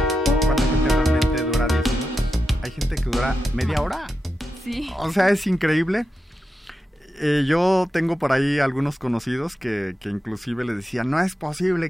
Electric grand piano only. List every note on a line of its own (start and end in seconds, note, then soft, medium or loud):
0.00 0.86 D#4 medium
0.00 0.86 F#4 medium
0.00 0.86 A#4 medium
0.90 1.02 D#4 medium
0.90 1.02 F#4 medium
0.90 1.02 A#4 medium
1.06 1.66 D#4 medium
1.06 1.66 F#4 medium
1.06 1.66 A#4 medium
1.69 1.78 D#4 medium
1.69 1.78 F#4 medium
1.69 1.78 A#4 loud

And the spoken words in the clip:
¿cuánta gente realmente dura 10 minutos? Hay gente que dura media hora. Sí. O sea, es increíble. Eh, yo tengo por ahí algunos conocidos que, que inclusive les decían, no es posible